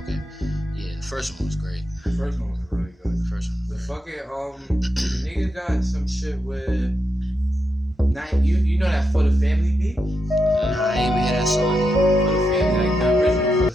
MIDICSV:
0, 0, Header, 1, 4, 480
1, 0, Start_track
1, 0, Key_signature, 5, "minor"
1, 0, Tempo, 659341
1, 1498, Time_signature, 4, 2, 24, 8
1, 9966, End_track
2, 0, Start_track
2, 0, Title_t, "Soft synth lead"
2, 0, Program_c, 0, 80
2, 7499, Note_on_c, 0, 75, 101
2, 7739, Note_on_c, 0, 76, 102
2, 7750, Note_off_c, 0, 75, 0
2, 7978, Note_on_c, 0, 78, 113
2, 7989, Note_off_c, 0, 76, 0
2, 8218, Note_on_c, 0, 75, 107
2, 8229, Note_off_c, 0, 78, 0
2, 8459, Note_on_c, 0, 71, 98
2, 8470, Note_off_c, 0, 75, 0
2, 8699, Note_on_c, 0, 73, 101
2, 8709, Note_off_c, 0, 71, 0
2, 9179, Note_on_c, 0, 75, 102
2, 9189, Note_off_c, 0, 73, 0
2, 9966, Note_off_c, 0, 75, 0
2, 9966, End_track
3, 0, Start_track
3, 0, Title_t, "Ambient pad"
3, 0, Program_c, 1, 92
3, 7258, Note_on_c, 1, 56, 98
3, 7310, Note_on_c, 1, 66, 94
3, 7375, Note_on_c, 1, 51, 87
3, 7589, Note_on_c, 1, 71, 94
3, 7680, Note_on_c, 1, 82, 90
3, 8104, Note_on_c, 1, 73, 76
3, 9178, Note_off_c, 1, 56, 0
3, 9178, Note_off_c, 1, 71, 0
3, 9179, Note_on_c, 1, 46, 96
3, 9237, Note_on_c, 1, 58, 80
3, 9946, Note_off_c, 1, 82, 0
3, 9966, Note_off_c, 1, 46, 0
3, 9966, Note_off_c, 1, 51, 0
3, 9966, Note_off_c, 1, 58, 0
3, 9966, Note_off_c, 1, 66, 0
3, 9966, Note_off_c, 1, 73, 0
3, 9966, End_track
4, 0, Start_track
4, 0, Title_t, "Acid bass"
4, 0, Program_c, 2, 38
4, 59, Note_on_c, 2, 32, 99
4, 143, Note_off_c, 2, 32, 0
4, 299, Note_on_c, 2, 32, 100
4, 961, Note_off_c, 2, 32, 0
4, 1019, Note_on_c, 2, 32, 99
4, 1441, Note_off_c, 2, 32, 0
4, 1500, Note_on_c, 2, 34, 91
4, 1921, Note_off_c, 2, 34, 0
4, 1979, Note_on_c, 2, 34, 100
4, 2063, Note_off_c, 2, 34, 0
4, 2219, Note_on_c, 2, 34, 100
4, 2881, Note_off_c, 2, 34, 0
4, 3419, Note_on_c, 2, 35, 92
4, 3841, Note_off_c, 2, 35, 0
4, 3898, Note_on_c, 2, 35, 95
4, 3982, Note_off_c, 2, 35, 0
4, 4138, Note_on_c, 2, 35, 98
4, 4800, Note_off_c, 2, 35, 0
4, 4859, Note_on_c, 2, 35, 94
4, 5338, Note_on_c, 2, 37, 91
4, 5349, Note_off_c, 2, 35, 0
4, 5760, Note_off_c, 2, 37, 0
4, 5818, Note_on_c, 2, 37, 99
4, 5902, Note_off_c, 2, 37, 0
4, 6059, Note_on_c, 2, 37, 101
4, 6653, Note_off_c, 2, 37, 0
4, 6658, Note_on_c, 2, 37, 100
4, 7200, Note_off_c, 2, 37, 0
4, 7258, Note_on_c, 2, 32, 91
4, 7680, Note_off_c, 2, 32, 0
4, 7738, Note_on_c, 2, 32, 98
4, 7822, Note_off_c, 2, 32, 0
4, 7978, Note_on_c, 2, 32, 100
4, 8640, Note_off_c, 2, 32, 0
4, 8698, Note_on_c, 2, 32, 95
4, 9120, Note_off_c, 2, 32, 0
4, 9179, Note_on_c, 2, 34, 94
4, 9600, Note_off_c, 2, 34, 0
4, 9659, Note_on_c, 2, 34, 93
4, 9742, Note_off_c, 2, 34, 0
4, 9898, Note_on_c, 2, 34, 100
4, 9966, Note_off_c, 2, 34, 0
4, 9966, End_track
0, 0, End_of_file